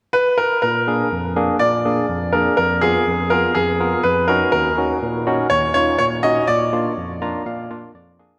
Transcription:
0.13 B4
0.38 A#4
0.62 A#2 A#4
0.88 A#3 D4 G#4
1.12 F2
1.37 A#3 D4 G#4
1.59 A#2 D5
1.85 A#3 D4 G#4
2.10 F2
2.33 A#3 D4 G#4 A#4
2.57 F2 A#4
2.81 B3 F4 G#4
3.07 F2
3.30 B3 F4 G#4 A#4
3.55 F2 G#4
3.80 B3 F4 A#4
4.03 F2 B4
4.28 C#4 D#4 F#4 A#4
4.52 D#2 A#4
4.78 C#4 D#4 F#4
5.02 A#2
5.27 C#4 D#4 F#4
5.50 D#2 C#5
5.74 C#4 D#4 F4 C#5
5.98 A#2 C#5
6.23 C#4 D#4 F#4 D#5
6.47 A#2 D5
6.73 A#3 D4 F4
6.97 F2
7.22 A#3 D4 F4 A#5
7.46 A#2 F5
7.71 A#3 D4 F4
7.95 F2 D5
8.19 A#3 D4 G#4

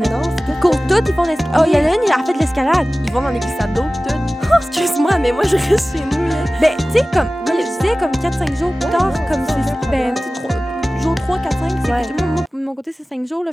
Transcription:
Already playing: C4 F4 C5 D#5
0.04 C2 A4, shaker
0.24 shaker
0.38 C4, finger snap, kick, shaker
0.72 C2 C5, shaker
0.91 shaker
1.06 D#5, kick, shaker
1.24 shaker
1.39 D#2 F4, shaker
1.58 shaker
1.73 F#1 A4, kick, shaker
2.06 C4, shaker
2.26 shaker
2.40 C5, kick, shaker
2.73 C#2 D#5, shaker
2.93 shaker
3.08 F4, finger snap, kick, shaker
3.42 A4, shaker
3.60 F#1, shaker
3.75 C4, kick, shaker
3.94 shaker
4.09 A#1 C5, shaker
4.28 shaker
4.43 F#1 D#5, kick, shaker
4.62 shaker
4.76 F4, shaker
4.96 shaker
5.10 A4, kick, shaker
5.43 C#2 C4, shaker
5.63 shaker
5.78 C5, finger snap, kick, shaker
5.97 shaker
6.11 C#2 A4, shaker
6.30 F4, shaker
6.45 A#4, kick, shaker
6.65 shaker
6.79 D#2 F5, shaker
6.98 shaker
7.13 F1 F4, kick, shaker
7.47 A4, shaker
7.65 shaker
7.80 C4, kick, shaker
8.14 C2 C5, shaker
8.32 shaker
8.47 D#5, finger snap, kick, shaker
8.81 F4, shaker
8.99 F1, shaker
9.15 A4, kick, shaker
9.33 shaker
9.48 A1 C4, shaker
9.67 shaker
9.82 F1 C5, kick, shaker
10.16 D#5, shaker
10.35 shaker
10.49 F4, kick, shaker
10.83 C2 A4, shaker
11.02 shaker
11.17 C4, finger snap, kick, shaker
11.51 C2 C5, shaker
11.69 shaker
11.84 D#5, kick, shaker
12.03 shaker
12.18 D#2 F4, shaker
12.37 shaker

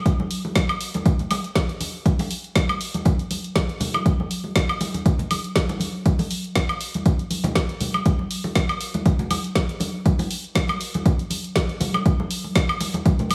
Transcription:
0.06 kick, closed hi-hat, muted conga
0.20 high conga
0.31 open hi-hat
0.45 muted conga
0.56 kick, snare, closed hi-hat, high conga
0.69 closed hi-hat, high woodblock
0.81 open hi-hat
0.94 closed hi-hat, muted conga, high conga
1.06 kick, closed hi-hat
1.19 closed hi-hat, low conga
1.31 open hi-hat, muted conga, high conga, high woodblock
1.44 closed hi-hat
1.55 kick, snare, closed hi-hat
1.69 closed hi-hat
1.80 open hi-hat, muted conga, high conga
2.06 kick, closed hi-hat
2.19 open hi-hat, muted conga, high conga
2.31 open hi-hat
2.44 closed hi-hat
2.56 kick, snare, closed hi-hat, high conga
2.69 closed hi-hat, muted conga, high woodblock
2.81 open hi-hat
2.94 closed hi-hat, high conga
3.05 kick, closed hi-hat, muted conga
3.19 closed hi-hat
3.30 open hi-hat, high conga
3.44 closed hi-hat
3.56 kick, snare, closed hi-hat, muted conga
3.69 closed hi-hat
3.80 open hi-hat, high conga, low conga
3.94 closed hi-hat, muted conga, high woodblock
4.06 kick, closed hi-hat
4.20 high conga
4.31 open hi-hat
4.44 muted conga
4.56 kick, snare, closed hi-hat, high conga
4.69 closed hi-hat, high woodblock
4.81 open hi-hat, muted conga
4.94 closed hi-hat, high conga
5.06 kick, closed hi-hat
5.19 closed hi-hat, low conga
5.31 open hi-hat, muted conga, high conga, high woodblock
5.44 closed hi-hat
5.56 kick, snare, closed hi-hat
5.69 closed hi-hat, muted conga
5.80 open hi-hat, high conga
6.06 kick, closed hi-hat
6.19 open hi-hat, muted conga, high conga
6.31 open hi-hat
6.44 closed hi-hat
6.55 kick, snare, closed hi-hat, muted conga, high conga
6.69 closed hi-hat, high woodblock
6.81 open hi-hat
6.94 closed hi-hat, high conga
7.06 kick, closed hi-hat, muted conga
7.19 closed hi-hat
7.30 open hi-hat, high conga
7.44 closed hi-hat, muted conga, low conga
7.55 kick, snare, closed hi-hat
7.69 closed hi-hat
7.80 open hi-hat, high conga, low conga
7.94 muted conga, high woodblock
8.06 kick, closed hi-hat, muted conga
8.19 high conga
8.31 open hi-hat
8.44 muted conga
8.55 kick, snare, closed hi-hat, high conga
8.69 closed hi-hat, high woodblock
8.81 open hi-hat
8.94 closed hi-hat, muted conga, high conga
9.06 kick, closed hi-hat
9.19 closed hi-hat, low conga
9.31 open hi-hat, muted conga, high conga, high woodblock
9.44 closed hi-hat
9.55 kick, snare, closed hi-hat
9.69 closed hi-hat
9.80 open hi-hat, muted conga, high conga
10.06 kick, closed hi-hat
10.19 open hi-hat, muted conga, high conga
10.31 open hi-hat
10.44 closed hi-hat
10.55 kick, snare, closed hi-hat, high conga
10.68 closed hi-hat, muted conga, high woodblock
10.81 open hi-hat
10.94 closed hi-hat, high conga
11.06 kick, closed hi-hat, muted conga
11.19 closed hi-hat
11.30 open hi-hat, high conga
11.44 closed hi-hat
11.56 kick, snare, closed hi-hat, muted conga
11.69 closed hi-hat
11.80 open hi-hat, high conga, low conga
11.94 closed hi-hat, muted conga, high woodblock
12.06 kick, closed hi-hat
12.20 high conga
12.31 open hi-hat
12.44 muted conga
12.55 kick, snare, closed hi-hat, high conga
12.69 closed hi-hat, high woodblock
12.80 open hi-hat, muted conga
12.94 closed hi-hat, high conga
13.06 kick, closed hi-hat
13.19 closed hi-hat, low conga
13.30 open hi-hat, muted conga, high conga, high woodblock

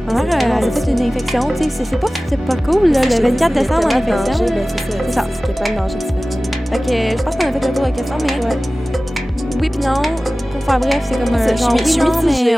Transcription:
Already playing: E1 E3 G3 B3 D4 F#4 F#5
0.10 closed hi-hat
0.18 B1, kick, low woodblock
0.31 E5, closed hi-hat
0.40 finger snap
0.60 E1 G3 B3 D4 F#4 D5, low woodblock
0.76 closed hi-hat, low woodblock
0.80 G3 B3
0.84 D4 F#4, kick
0.97 closed hi-hat
1.19 closed hi-hat
1.28 finger snap
1.41 closed hi-hat
1.47 G3 B3 D4, low woodblock
1.51 F#4
1.63 closed hi-hat
1.85 closed hi-hat
1.93 E2 B4, kick, low woodblock
2.07 B4, closed hi-hat
2.15 finger snap
2.28 kick
2.35 G3 B3 D4
2.39 F#4
2.51 closed hi-hat
2.55 E1 G3 B3, kick
2.60 D4 F#4
2.73 closed hi-hat
2.94 E4, closed hi-hat
3.03 finger snap
3.16 closed hi-hat
3.23 G3 B3 D4 F#4, low woodblock
3.29 E5
3.38 D1, closed hi-hat
3.60 closed hi-hat
3.68 kick, low woodblock
3.82 E5, closed hi-hat
3.90 finger snap
4.10 E1 G3 B3 D4, low woodblock
4.14 F#4
4.25 closed hi-hat, low woodblock
4.31 E1 G3 B3, kick
4.35 D4 F#4 E5
4.48 closed hi-hat
4.69 closed hi-hat
4.78 finger snap
4.91 closed hi-hat
4.98 G3 B3 D4, low woodblock
5.02 F#4
5.13 closed hi-hat
5.35 closed hi-hat
5.43 D1, kick, low woodblock
5.57 E5, closed hi-hat
5.65 E5, finger snap
5.79 kick
5.85 G3 B3 D4 F#4
6.00 closed hi-hat
6.05 B3 C#4
6.09 B1 B2 D4 F#4, kick
6.19 D3, closed hi-hat
6.31 cabasa
6.40 F#5, closed hi-hat
6.53 finger snap
6.66 closed hi-hat
6.73 B3 C#4 D4, cabasa, low woodblock
6.77 F#4
6.88 closed hi-hat
7.10 closed hi-hat
7.19 F#1, kick, cabasa, low woodblock
7.31 E5, closed hi-hat
7.41 finger snap
7.60 B1 B3 C#4 D4 F#4 D5, cabasa, low woodblock
7.76 closed hi-hat, low woodblock
7.81 B3, kick
7.86 D4 F#4
7.98 closed hi-hat
8.07 cabasa
8.20 closed hi-hat
8.28 finger snap
8.42 closed hi-hat
8.48 B3 C#4 D4 F#4, cabasa, low woodblock
8.64 closed hi-hat
8.86 closed hi-hat
8.94 F#1 B4, kick, cabasa, low woodblock
9.07 B4, closed hi-hat
9.16 finger snap
9.29 kick
9.36 B3 C#4 D4, cabasa
9.40 F#4
9.52 B3, closed hi-hat
9.58 A1 A2 C#4 E4, kick
9.63 G4
9.71 C#4 B4, closed hi-hat
9.77 A3
9.82 cabasa
9.95 closed hi-hat
10.04 finger snap
10.17 closed hi-hat
10.24 B3 C#4 E4 G4, cabasa, low woodblock
10.34 G5
10.39 G1, closed hi-hat
10.61 closed hi-hat
10.69 kick, cabasa, low woodblock
10.82 E5, closed hi-hat
10.91 finger snap
11.11 A1 B3 C#4 E4, cabasa, low woodblock
11.15 G4
11.26 closed hi-hat, low woodblock
11.31 A1 B3 C#4 E5, kick
11.36 E4 G4
11.48 closed hi-hat
11.57 cabasa
11.70 closed hi-hat
11.79 finger snap
11.92 closed hi-hat
11.99 B3 C#4 E4, cabasa, low woodblock
12.03 G4
12.14 closed hi-hat

